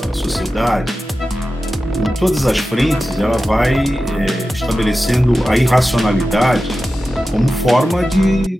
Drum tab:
CC |------------------------------------------------------------------------------------------------|------------------------------------------------------------------------------------------------|------------------------------------------------------------------------------------------------|------------------------------------------------------------------------------------------------|
HH |x-----------x-----------x-----------x-----------x-----------x-----------x-----x-----------x--x--|x-----------x-----------x-----------x-----------x-----------x-----------x-----x-----------x--x--|x-----------x-----------x-----------x-----------x-----------x-----------x-----x-----------x--x--|x-----------x-----x-----x-----------x-----------x-----------x-----------x-----x-----------x--x--|
SH |------------------------------------------------------x-----x-----------------------------------|------------------------------x-----------x-----------------------x-----------------------------|------------------------------------------------------x-----x-----------------------------------|------------------------------x-----------x-----------------------x-----------------------------|
CP |------------------------------------------------x-----------------------------------------------|------------------------------------------------x-----------------------------------------------|------------------------------------------------x-----------------------------------------------|------------------------------------------------x-----------------------------------------------|
SD |------------------------------------------------o-----------------------------------------------|------------------------------------------------o-----------------------------------------------|------------------------------------------------o-----------------------------------------------|------------o-----------------------------------o-----------------------o-------o-------o-------|
BD |o-----------------o-----------------------------------------o-----------------------------------|o-----------------o-----------------o-----------------------------------------------------------|o-----------------o-----------------------------------------o-----------------------------------|o-----------------o-----------------o-----------------------------------------------------------|

CC |x-----------------------------------------------------------------------------------------------|
HH |x-----------x-----------x-----------x-----------x-----------x-----------x-----x-----------------|
SH |------------------------------------------------------x-----x-----------------------------------|
CP |------------------------------------------------x-----------------------------------------------|
SD |------------------------------------------------o-----------------------------------------------|
BD |o-----------------o-----------------------------------------o-----------------------------------|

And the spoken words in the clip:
a sociedade, em todas as frentes, ela vai é, estabelecendo a irracionalidade como forma de,